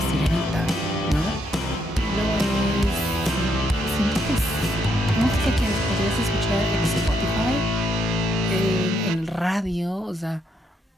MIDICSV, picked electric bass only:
0, 0, Header, 1, 3, 480
1, 0, Start_track
1, 0, Tempo, 425834
1, 300, Time_signature, 4, 2, 24, 8
1, 3180, Tempo, 448430
1, 5100, Tempo, 483871
1, 6060, Tempo, 499584
1, 11060, End_track
2, 0, Start_track
2, 0, Title_t, "Picked electric bass"
2, 0, Program_c, 0, 34
2, 0, Note_on_c, 0, 36, 100
2, 264, Note_off_c, 0, 36, 0
2, 297, Note_on_c, 0, 33, 103
2, 521, Note_off_c, 0, 33, 0
2, 535, Note_on_c, 0, 33, 85
2, 755, Note_off_c, 0, 33, 0
2, 762, Note_on_c, 0, 43, 104
2, 1215, Note_off_c, 0, 43, 0
2, 1257, Note_on_c, 0, 38, 95
2, 1480, Note_off_c, 0, 38, 0
2, 1723, Note_on_c, 0, 36, 95
2, 1952, Note_off_c, 0, 36, 0
2, 2212, Note_on_c, 0, 33, 94
2, 2660, Note_off_c, 0, 33, 0
2, 2695, Note_on_c, 0, 36, 96
2, 3146, Note_off_c, 0, 36, 0
2, 3190, Note_on_c, 0, 40, 101
2, 3618, Note_off_c, 0, 40, 0
2, 3645, Note_on_c, 0, 36, 96
2, 4086, Note_off_c, 0, 36, 0
2, 4117, Note_on_c, 0, 38, 101
2, 4568, Note_off_c, 0, 38, 0
2, 4594, Note_on_c, 0, 33, 97
2, 4828, Note_off_c, 0, 33, 0
2, 4852, Note_on_c, 0, 38, 97
2, 5083, Note_off_c, 0, 38, 0
2, 5097, Note_on_c, 0, 33, 95
2, 5317, Note_off_c, 0, 33, 0
2, 5334, Note_on_c, 0, 31, 102
2, 5555, Note_off_c, 0, 31, 0
2, 5567, Note_on_c, 0, 33, 98
2, 5794, Note_off_c, 0, 33, 0
2, 5810, Note_on_c, 0, 43, 98
2, 6040, Note_off_c, 0, 43, 0
2, 6057, Note_on_c, 0, 33, 96
2, 9135, Note_off_c, 0, 33, 0
2, 11060, End_track
3, 0, Start_track
3, 0, Title_t, "Muted picked electric bass strokes"
3, 1496, Note_on_c, 9, 29, 44
3, 1609, Note_off_c, 9, 29, 0
3, 1978, Note_on_c, 9, 29, 45
3, 2091, Note_off_c, 9, 29, 0
3, 11060, End_track
0, 0, End_of_file